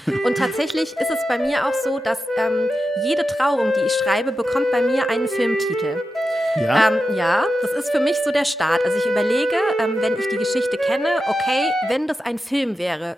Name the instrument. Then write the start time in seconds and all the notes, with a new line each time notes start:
recorder
0.09 G4
0.53 A4
0.76 B4
0.96 E5
1.40 D5
1.63 C5
1.82 B4
2.07 C5
2.27 B4
2.70 D5
3.56 C5
4.44 B4
4.88 C5
5.10 A4
5.30 G4
5.73 A4
5.94 B4
6.15 E5
6.58 D5
6.80 C5
7.01 B4
7.22 C5
7.42 B4
7.85 D5
8.69 B4
9.54 A4
9.95 B4
10.17 G4
10.37 B4
10.78 C#5
11.01 D5
11.20 G5
11.62 F#5
11.83 E5